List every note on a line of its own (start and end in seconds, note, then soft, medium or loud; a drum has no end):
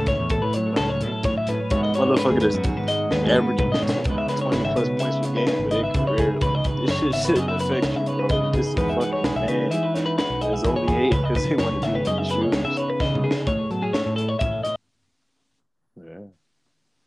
0.00 0.15 C#2 medium
0.00 0.32 A2 medium
0.00 0.79 C#4 medium
0.00 1.70 A4 medium
0.07 1.03 E4 medium
0.07 0.32 C#5 medium
0.07 kick medium
0.07 snare soft
0.07 closed hi-hat medium
0.20 0.38 E2 medium
0.30 1.26 A2 medium
0.30 0.43 A4 medium
0.30 kick loud
0.30 closed hi-hat medium
0.42 0.70 A2 medium
0.42 0.54 B4 medium
0.53 1.73 F#3 medium
0.53 0.77 C#5 medium
0.53 closed hi-hat medium
0.76 1.03 C#2 loud
0.76 0.90 A4 medium
0.76 snare loud
0.76 closed hi-hat medium
0.81 1.50 C#4 medium
0.90 1.02 C#5 medium
1.01 1.10 B2 medium
1.01 1.25 A4 medium
1.01 closed hi-hat medium
1.05 1.71 E4 medium
1.23 1.33 A2 medium
1.23 1.70 A2 medium
1.23 1.37 C#5 medium
1.23 kick loud
1.23 snare soft
1.23 closed hi-hat medium
1.38 1.49 E5 medium
1.47 1.58 A2 medium
1.47 1.72 B4 medium
1.47 closed hi-hat medium
1.52 1.71 C#4 medium
1.70 1.89 G#2 medium
1.70 3.60 G#2 medium
1.70 2.89 G#3 medium
1.70 1.83 C#5 medium
1.70 kick loud
1.70 closed hi-hat medium
1.75 1.96 B3 medium
1.75 2.42 F#4 medium
1.75 2.18 B4 medium
1.83 1.95 D#5 medium
1.94 3.12 B3 medium
1.94 2.19 C#5 medium
1.94 closed hi-hat medium
2.07 2.16 G#2 medium
2.17 2.30 B4 medium
2.17 4.04 B4 medium
2.17 snare loud
2.17 closed hi-hat loud
2.30 2.49 D#2 medium
2.30 2.41 G#4 medium
2.40 2.55 D#4 medium
2.40 2.65 B4 medium
2.40 closed hi-hat medium
2.53 2.72 F#2 medium
2.53 3.36 F#4 medium
2.64 4.04 D#3 medium
2.64 2.77 G#4 medium
2.64 kick loud
2.64 closed hi-hat medium
2.77 3.05 G#2 medium
2.77 2.89 B4 medium
2.88 4.04 G#3 medium
2.88 3.12 D#5 medium
2.88 closed hi-hat medium
3.11 3.37 D#2 loud
3.11 4.09 B3 medium
3.11 3.24 B4 medium
3.11 snare medium
3.24 3.35 G#4 medium
3.24 high tom medium
3.35 3.45 C#3 medium
3.35 4.04 F#4 medium
3.35 3.58 B4 medium
3.59 3.68 G#2 medium
3.59 3.83 A2 medium
3.59 3.71 B4 medium
3.59 kick loud
3.59 mid tom medium
3.72 3.83 D#5 medium
3.72 snare medium
3.82 3.92 G#2 medium
3.82 4.07 B2 medium
3.82 4.06 C#5 medium
3.89 snare medium
4.04 4.24 C#2 medium
4.04 4.18 B4 medium
4.04 kick loud
4.04 closed hi-hat medium
4.09 5.95 C#3 medium
4.09 7.59 G#3 medium
4.09 4.78 B3 medium
4.09 4.32 D#4 medium
4.09 4.56 B4 medium
4.18 4.29 E5 medium
4.28 5.50 D#4 medium
4.28 4.41 B4 medium
4.28 snare soft
4.28 closed hi-hat medium
4.41 4.54 C#5 medium
4.52 4.62 G#1 medium
4.52 4.64 B4 medium
4.52 snare loud
4.52 closed hi-hat medium
4.56 5.02 C#5 medium
4.64 4.74 G#1 medium
4.64 4.77 E5 medium
4.76 5.00 B2 medium
4.76 5.26 B3 medium
4.76 5.00 B4 medium
4.76 closed hi-hat medium
4.99 5.46 C#3 medium
4.99 5.74 B4 medium
4.99 5.25 E5 medium
4.99 closed hi-hat medium
5.23 7.14 B3 medium
5.23 5.36 C#5 medium
5.23 closed hi-hat medium
5.37 5.47 B4 medium
5.47 6.20 D#4 medium
5.47 5.71 B4 medium
5.47 snare loud
5.47 closed hi-hat medium
5.59 5.86 G#1 medium
5.71 5.96 B4 medium
5.71 5.83 D#5 medium
5.71 closed hi-hat medium
5.83 6.07 E5 medium
5.94 6.04 C#3 medium
5.94 6.42 C#3 medium
5.94 6.44 B4 medium
5.94 kick loud
5.94 closed hi-hat medium
6.07 6.18 C#5 medium
6.18 6.27 C#2 medium
6.18 6.69 D#4 medium
6.18 6.42 G#4 medium
6.18 kick medium
6.18 closed hi-hat medium
6.41 6.60 C#2 medium
6.41 8.30 C#3 medium
6.41 6.55 B4 medium
6.41 6.92 B4 medium
6.41 kick loud
6.41 closed hi-hat medium
6.55 6.67 D#5 medium
6.64 6.89 B4 medium
6.64 kick medium
6.64 closed hi-hat medium
6.69 7.85 D#4 medium
6.88 6.98 F#2 medium
6.88 7.13 C#5 medium
6.88 snare loud
6.88 closed hi-hat medium
6.92 7.37 C#5 medium
7.01 7.12 C#2 medium
7.12 7.31 G#1 medium
7.12 7.62 B3 medium
7.12 7.24 E5 medium
7.12 closed hi-hat medium
7.25 7.36 B4 medium
7.36 7.72 F#2 medium
7.36 7.49 G#4 medium
7.36 7.48 D#5 medium
7.36 closed hi-hat medium
7.48 8.07 B4 soft
7.48 7.60 E5 medium
7.59 8.78 B3 medium
7.59 7.72 B4 medium
7.59 closed hi-hat medium
7.72 7.96 C#5 medium
7.82 7.93 C#2 medium
7.82 8.54 D#4 medium
7.82 snare loud
7.82 closed hi-hat medium
7.95 8.59 C#3 medium
7.95 8.07 E5 medium
8.06 8.31 B4 medium
8.06 8.19 C#5 medium
8.06 closed hi-hat medium
8.19 8.30 B4 medium
8.29 8.77 C#3 medium
8.29 8.80 B4 medium
8.29 8.54 D#5 medium
8.29 kick loud
8.29 closed hi-hat medium
8.53 8.79 D#4 medium
8.53 8.77 G#4 medium
8.53 kick medium
8.53 closed hi-hat medium
8.77 8.95 E2 medium
8.77 10.64 E3 medium
8.77 12.28 G#3 medium
8.77 9.49 D#4 medium
8.77 9.01 F#4 medium
8.77 8.89 B4 medium
8.77 kick loud
8.77 closed hi-hat medium
8.81 9.25 G#4 medium
8.90 9.00 E5 medium
9.00 10.18 F#4 medium
9.00 9.12 B4 medium
9.00 closed hi-hat medium
9.13 9.25 C#5 medium
9.24 9.33 B1 medium
9.24 9.71 G#4 medium
9.24 9.36 B4 medium
9.24 snare loud
9.24 closed hi-hat medium
9.36 9.45 B1 medium
9.36 9.48 E5 medium
9.48 9.72 C#3 medium
9.48 9.94 D#4 medium
9.48 9.72 B4 medium
9.48 closed hi-hat medium
9.71 10.18 E3 medium
9.71 9.83 G#4 medium
9.71 9.95 E5 medium
9.71 closed hi-hat medium
9.83 10.41 B4 medium
9.94 11.09 D#4 medium
9.94 10.05 C#5 medium
9.94 snare soft
9.94 closed hi-hat medium
10.06 10.17 B4 medium
10.18 10.87 F#4 medium
10.18 10.41 B4 medium
10.18 snare loud
10.18 closed hi-hat medium
10.30 10.57 B1 medium
10.41 10.65 G#4 medium
10.41 10.53 D#5 medium
10.41 closed hi-hat medium
10.53 10.76 E5 medium
10.64 10.74 E3 medium
10.64 11.09 E3 medium
10.64 11.11 G#4 medium
10.64 kick medium
10.64 closed hi-hat medium
10.76 10.88 C#5 medium
10.88 10.98 E2 medium
10.88 11.09 F#4 medium
10.88 11.11 G#4 medium
10.88 kick medium
10.88 closed hi-hat medium
11.10 11.30 C#2 medium
11.10 13.00 C#3 medium
11.10 11.24 B4 medium
11.10 11.59 B4 medium
11.10 kick loud
11.10 closed hi-hat medium
11.24 11.36 D#5 medium
11.35 12.54 D#4 medium
11.35 11.60 B4 medium
11.35 kick medium
11.35 closed hi-hat medium
11.58 11.69 F#2 medium
11.58 11.83 C#5 medium
11.58 12.07 C#5 medium
11.58 snare loud
11.58 closed hi-hat medium
11.72 11.84 C#2 medium
11.82 12.02 G#1 medium
11.82 12.31 B3 medium
11.82 11.95 E5 medium
11.82 snare soft
11.82 closed hi-hat medium
11.95 12.07 B4 medium
12.05 12.44 F#2 medium
12.05 12.78 G#4 medium
12.05 12.18 D#5 medium
12.05 closed hi-hat medium
12.18 12.30 E5 medium
12.29 12.41 B4 medium
12.29 closed hi-hat medium
12.33 13.49 B3 medium
12.41 12.64 C#5 medium
12.52 12.62 C#2 medium
12.52 13.24 D#4 medium
12.52 snare loud
12.52 closed hi-hat medium
12.64 13.29 C#3 medium
12.64 12.77 E5 medium
12.77 13.01 B4 medium
12.77 12.89 C#5 medium
12.77 closed hi-hat medium
12.90 13.01 B4 medium
13.00 13.48 C#3 medium
13.00 13.46 B4 medium
13.00 13.25 D#5 medium
13.00 kick loud
13.00 snare medium
13.15 mid tom medium
13.24 13.48 D#4 medium
13.24 13.48 G#4 medium
13.31 snare loud
13.47 14.77 A2 medium
13.47 13.66 A2 medium
13.47 13.71 C#5 medium
13.47 kick medium
13.47 closed hi-hat medium
13.70 13.89 F#3 medium
13.70 13.81 B3 medium
13.70 13.83 A4 medium
13.70 closed hi-hat medium
13.81 14.41 C#4 soft
13.81 13.95 G#4 medium
13.93 14.03 A2 medium
13.93 14.77 A4 medium
13.93 14.16 C#5 medium
13.93 snare loud
13.93 closed hi-hat medium
14.06 14.34 A2 medium
14.16 14.66 E4 medium
14.16 14.28 A4 medium
14.16 closed hi-hat medium
14.28 14.39 C#5 medium
14.39 14.60 A2 medium
14.39 14.77 C#4 medium
14.39 14.63 E5 medium
14.39 kick medium
14.39 closed hi-hat medium
14.63 14.77 E4 medium
14.63 14.76 D#5 medium
14.63 closed hi-hat medium